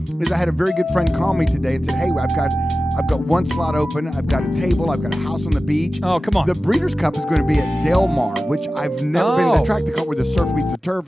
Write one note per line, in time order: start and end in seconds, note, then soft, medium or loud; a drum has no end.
0.00 1.04 D#3 medium
0.00 1.02 F3 medium
0.00 1.02 A3 medium
0.00 1.03 D4 medium
0.00 1.04 G4 medium
0.06 0.22 D#3 medium
0.06 closed hi-hat soft
0.25 0.57 D#2 medium
0.25 cross-stick loud
0.25 closed hi-hat medium
0.66 1.44 E5 medium
0.66 closed hi-hat medium
0.88 1.03 D2 medium
0.88 closed hi-hat soft
1.04 3.06 E1 medium
1.04 3.04 E3 medium
1.04 3.05 B3 medium
1.04 3.05 C4 medium
1.04 kick medium
1.04 closed hi-hat medium
1.09 3.06 D4 medium
1.09 3.07 G4 medium
1.28 closed hi-hat soft
1.47 kick medium
1.47 closed hi-hat medium
1.70 closed hi-hat soft
1.88 2.28 G5 medium
1.88 cross-stick medium
1.88 closed hi-hat medium
2.29 3.06 G5 loud
2.29 closed hi-hat medium
2.50 closed hi-hat soft
2.70 closed hi-hat medium
2.91 closed hi-hat soft
3.08 4.30 E3 soft
3.08 4.29 B3 soft
3.08 4.31 C4 soft
3.08 4.30 D4 soft
3.08 4.31 A4 soft
3.08 muted fingered electric bass stroke soft
3.08 kick medium
3.08 cross-stick soft
3.08 closed hi-hat medium
3.31 3.46 E1 medium
3.31 closed hi-hat soft
3.49 3.81 E1 medium
3.49 3.88 B5 medium
3.49 cross-stick medium
3.49 closed hi-hat medium
3.90 closed hi-hat medium
4.12 4.31 F1 medium
4.12 closed hi-hat soft
4.27 6.10 G1 medium
4.27 7.49 F3 medium
4.27 7.49 A3 medium
4.27 6.69 B3 medium
4.27 kick loud
4.27 closed hi-hat medium
4.31 6.70 D4 medium
4.31 4.39 F#4 medium
4.40 6.74 G4 medium
4.52 closed hi-hat soft
4.71 kick medium
4.71 closed hi-hat medium
4.93 closed hi-hat soft
5.12 cross-stick loud
5.12 closed hi-hat medium
5.52 kick medium
5.52 closed hi-hat medium
5.74 closed hi-hat soft
5.93 closed hi-hat medium
6.33 6.50 G1 medium
6.33 kick medium
6.33 cross-stick soft
6.33 closed hi-hat medium
6.54 6.69 G2 medium
6.54 closed hi-hat soft
6.72 7.05 G1 medium
6.72 7.12 D4 soft
6.72 7.12 B4 medium
6.72 cross-stick loud
6.72 closed hi-hat medium
7.13 7.34 A4 medium
7.13 7.91 G5 medium
7.13 closed hi-hat medium
7.35 7.50 G1 medium
7.35 7.74 B3 soft
7.35 7.74 G4 medium
7.35 kick medium
7.35 closed hi-hat soft
7.52 8.16 A#1 medium
7.52 10.32 F3 medium
7.52 10.34 A#3 medium
7.52 kick loud
7.52 crash medium
7.56 10.34 D4 soft
7.56 10.35 A5 medium
7.89 7.95 E5 medium
7.95 8.37 F5 medium
7.95 kick medium
7.95 closed hi-hat medium
8.17 closed hi-hat soft
8.36 8.78 D5 medium
8.36 cross-stick medium
8.36 closed hi-hat medium
8.57 closed hi-hat soft
8.77 8.95 C5 medium
8.77 closed hi-hat medium
8.97 cross-stick soft
8.97 closed hi-hat soft
9.17 10.42 A#4 medium
9.17 closed hi-hat medium
9.56 9.87 D2 medium
9.56 kick medium
9.56 closed hi-hat medium
9.78 closed hi-hat soft
9.96 cross-stick loud
9.96 closed hi-hat medium
10.20 10.33 C2 medium
10.35 10.68 A1 medium
10.35 10.75 G3 medium
10.35 10.75 A3 medium
10.35 10.75 C4 medium
10.35 10.75 G5 medium
10.35 kick loud
10.35 closed hi-hat medium
10.39 10.75 E4 medium
10.39 10.75 A4 medium
10.60 closed hi-hat soft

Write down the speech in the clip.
is I had a very good friend call me today and said, "Hey, I've got." I've got one slot open. I've got a table. I've got a house on the beach. Oh, come on. The Breeders' Cup is going to be at Del Mar, which I've never been to Oh. that track. They call it where the surf meets the turf.